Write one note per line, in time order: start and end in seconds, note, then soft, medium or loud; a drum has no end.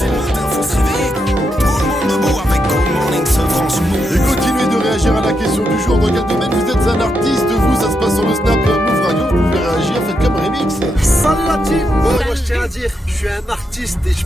0.00 0.10 C2 medium
0.07 0.17 D3 medium
0.07 0.17 B3 medium
0.07 0.33 F4 medium
0.07 0.30 G#4 medium
0.07 davul high medium
0.20 davul high soft
0.29 0.53 D2 medium
0.29 0.63 D4 medium
0.29 0.62 G4 medium
0.29 davul high medium
0.41 davul high soft
0.52 0.61 D3 medium
0.52 0.61 B3 medium
0.52 davul high medium
0.63 davul high soft
0.69 0.96 C2 medium
0.69 0.97 D#4 medium
0.69 0.74 F4 medium
0.69 0.75 G#4 medium
0.73 0.95 G4 loud
0.73 davul low medium
0.84 davul high soft
0.93 1.02 D#3 medium
0.93 1.05 C4 medium
0.93 1.20 G4 medium
0.93 1.17 B4 medium
0.93 davul high medium
1.15 1.39 G2 medium
1.15 1.35 C5 medium
1.15 davul high medium
1.20 1.39 G4 medium
1.35 1.46 D#3 medium
1.35 1.47 C4 medium
1.35 1.50 C5 medium
1.35 davul high medium
1.42 1.54 G#4 medium
1.48 1.60 D#5 medium
1.48 davul high soft
1.52 1.64 C5 medium
1.58 1.82 C2 medium
1.58 1.69 D5 loud
1.58 davul low medium
1.63 1.71 G4 medium
1.70 1.85 B4 medium
1.70 1.82 D5 medium
1.70 davul high soft
1.80 1.88 D#3 medium
1.80 1.90 C4 medium
1.80 2.00 C5 medium
1.80 davul high medium
1.84 2.03 G#4 medium
2.01 2.25 G2 medium
2.01 2.31 B4 medium
2.01 davul high medium
2.06 2.34 G4 medium
2.23 2.32 D#3 medium
2.23 2.32 C4 medium
2.23 davul high medium
2.35 davul high soft
2.44 2.68 C2 medium
2.44 2.70 D4 medium
2.44 2.69 G4 loud
2.44 davul low medium
2.55 davul high soft
2.65 2.76 D3 medium
2.65 2.77 B3 medium
2.65 2.92 G#4 medium
2.65 2.92 C5 medium
2.65 davul high medium
2.86 3.11 D2 medium
2.86 3.13 G4 medium
2.86 3.14 B4 medium
2.86 davul high medium
3.08 3.18 D3 medium
3.08 3.19 B3 medium
3.08 3.32 F4 medium
3.08 davul high medium
3.13 3.32 G#4 medium
3.20 davul high soft
3.30 3.55 C2 medium
3.30 3.92 D#4 medium
3.30 3.92 G4 medium
3.30 davul low medium
3.42 davul high soft
3.51 3.62 D#3 medium
3.51 3.61 C4 medium
3.51 davul high medium
3.63 davul high soft
3.73 3.98 G2 medium
3.73 davul high medium
3.84 davul high soft
3.94 4.04 D#3 medium
3.94 4.05 C4 medium
3.94 davul high medium
4.06 davul high soft
4.15 4.41 C2 medium
4.15 4.26 D#3 soft
4.15 4.25 C4 medium
4.15 4.39 C4 medium
4.15 4.40 F4 medium
4.15 davul low medium
4.38 4.49 D#3 medium
4.38 4.46 C4 medium
4.38 4.82 D#4 medium
4.38 4.83 G4 medium
4.38 davul high medium
4.49 davul high soft
4.60 4.83 G2 medium
4.60 4.69 D#3 soft
4.60 4.69 C4 medium
4.60 davul high medium
4.71 davul high soft
4.80 4.91 D#3 medium
4.80 4.91 C4 medium
4.80 5.02 F4 medium
4.80 5.04 G#4 medium
4.80 davul high medium
5.01 5.26 C2 medium
5.01 5.12 D#3 medium
5.01 5.12 C4 medium
5.01 5.10 D#4 medium
5.01 5.12 G4 medium
5.01 davul low medium
5.08 5.21 D#4 medium
5.08 5.12 F4 medium
5.08 5.15 G#4 medium
5.14 5.24 G4 medium
5.21 5.32 D#3 medium
5.21 5.33 C4 medium
5.21 5.44 G4 medium
5.21 5.47 B4 medium
5.21 davul high medium
5.34 davul high soft
5.44 5.69 G2 medium
5.44 5.54 D#3 medium
5.44 5.54 C4 medium
5.44 5.54 G4 medium
5.44 5.56 C5 medium
5.44 davul high medium
5.53 5.59 B4 medium
5.53 5.60 D5 medium
5.53 davul high soft
5.58 5.87 G#4 medium
5.58 5.89 C5 medium
5.65 5.74 D#3 medium
5.65 5.75 C4 medium
5.65 davul high medium
5.86 6.12 F2 loud
5.86 5.96 F3 medium
5.86 5.96 G#3 medium
5.86 6.07 C4 medium
5.86 6.09 F4 medium
5.86 davul low medium
6.07 6.17 F3 medium
6.07 6.52 C4 medium
6.07 6.52 G4 medium
6.07 davul high medium
6.12 6.20 G#3 medium
6.20 davul high soft
6.30 6.55 C2 medium
6.30 6.39 F3 medium
6.30 6.40 G#3 medium
6.30 davul high medium
6.41 davul high soft
6.50 6.60 F3 medium
6.50 6.61 G#3 medium
6.50 6.71 F4 medium
6.50 6.72 G#4 medium
6.50 davul high medium
6.71 6.97 F2 medium
6.71 6.82 F3 medium
6.71 6.82 G#3 medium
6.71 6.95 C4 medium
6.71 6.95 G4 medium
6.71 davul low medium
6.85 davul high soft
6.93 7.04 F3 medium
6.93 7.03 G#3 medium
6.93 7.16 D4 medium
6.93 7.17 F4 medium
6.93 davul high medium
7.05 davul high soft
7.14 7.40 C2 medium
7.14 7.23 G#3 soft
7.14 7.59 F4 medium
7.14 7.58 G#4 loud
7.14 davul high medium
7.18 7.26 F3 soft
7.26 davul high soft
7.37 7.47 F3 medium
7.37 7.46 G#3 medium
7.37 davul high medium
7.49 davul high soft
7.57 7.83 C2 loud
7.57 7.69 D#3 medium
7.57 7.68 G3 medium
7.57 7.81 D#4 medium
7.57 7.81 G4 loud
7.57 davul low medium
7.80 7.90 D#3 medium
7.80 7.90 G3 medium
7.80 8.22 G4 medium
7.80 8.24 B4 medium
7.80 davul high medium
7.92 davul high soft
8.02 8.26 G2 medium
8.02 8.12 D#3 medium
8.02 8.12 G3 medium
8.02 davul high medium
8.13 davul high soft
8.21 8.32 D#3 medium
8.21 8.32 G3 medium
8.21 8.43 G#4 medium
8.21 8.42 C5 medium
8.21 davul high medium
8.43 8.70 C2 loud
8.43 8.54 D#3 medium
8.43 8.53 G3 medium
8.43 8.65 G4 loud
8.43 8.66 C5 loud
8.43 davul low medium
8.65 8.76 D#3 medium
8.65 8.74 G3 medium
8.65 9.10 G4 medium
8.65 9.11 D5 loud
8.65 davul high medium
8.78 davul high soft
8.86 9.13 C2 medium
8.86 8.97 D#3 medium
8.86 8.95 G3 medium
8.86 davul high medium
8.99 davul high soft
9.08 9.18 D#3 medium
9.08 9.17 G3 medium
9.08 9.32 C5 medium
9.08 9.33 D#5 medium
9.08 davul high medium
9.30 9.56 F2 loud
9.30 9.40 F3 medium
9.30 9.40 G#3 medium
9.30 9.53 C4 medium
9.30 9.56 D#4 loud
9.30 davul low medium
9.51 9.62 F3 medium
9.51 9.62 G#3 medium
9.51 9.63 D4 medium
9.51 9.66 F4 medium
9.51 davul high medium
9.62 9.75 D#4 medium
9.62 9.76 G4 medium
9.62 davul high soft
9.73 9.99 C2 medium
9.73 9.84 F3 medium
9.73 9.82 G#3 medium
9.73 9.87 F4 medium
9.73 9.86 G#4 medium
9.73 davul high medium
9.84 9.97 D#4 medium
9.84 9.97 G4 medium
9.84 davul high soft
9.95 10.05 F3 medium
9.95 10.05 G#3 medium
9.95 10.19 D4 medium
9.95 10.18 F4 medium
9.95 davul high medium
10.16 10.42 C2 medium
10.16 10.27 D#3 medium
10.16 10.27 G3 medium
10.16 10.82 D#4 medium
10.16 10.82 G4 medium
10.16 davul low medium
10.38 10.48 D#3 medium
10.38 10.47 G3 medium
10.38 davul high medium
10.60 10.84 G2 medium
10.60 10.69 D#3 medium
10.60 10.69 G3 medium
10.60 davul high medium
10.71 davul high soft
10.81 10.90 D#3 medium
10.81 10.90 G3 medium
10.81 davul high medium
10.93 davul high soft
11.02 11.28 C2 medium
11.02 11.23 C4 medium
11.02 11.23 F4 medium
11.02 davul low medium
11.24 11.34 D#3 medium
11.24 11.34 G3 medium
11.24 11.69 D#4 medium
11.24 11.70 G4 medium
11.24 davul high medium
11.36 davul high soft
11.46 11.71 G2 medium
11.46 davul high medium
11.57 davul high soft
11.67 11.78 D#3 medium
11.67 11.77 G3 medium
11.67 11.89 F4 medium
11.67 11.91 G#4 medium
11.67 davul high medium
11.88 12.14 C2 loud
11.88 12.12 D#4 medium
11.88 12.12 G4 loud
11.88 davul low medium
12.10 12.17 D#3 medium
12.10 12.17 G3 medium
12.10 12.17 G4 medium
12.10 12.17 B4 medium
12.10 davul high medium